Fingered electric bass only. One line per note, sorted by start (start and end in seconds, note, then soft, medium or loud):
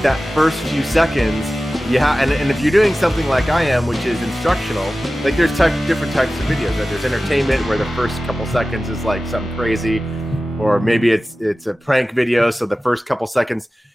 0.10 0.61 A1 medium
0.63 1.15 D2 medium
1.19 1.70 D2 loud
1.74 2.25 E1 medium
2.28 2.54 D2 loud
2.56 2.82 E1 medium
2.83 3.35 A1 loud
3.39 3.64 E1 medium
3.66 3.92 E1 medium
3.94 4.45 B1 loud
4.49 5.00 A1 medium
5.03 5.54 D2 medium
5.59 6.10 D2 medium
6.13 6.38 E1 medium
6.41 6.92 A1 loud
6.95 7.46 G1 loud
7.51 10.59 E1 medium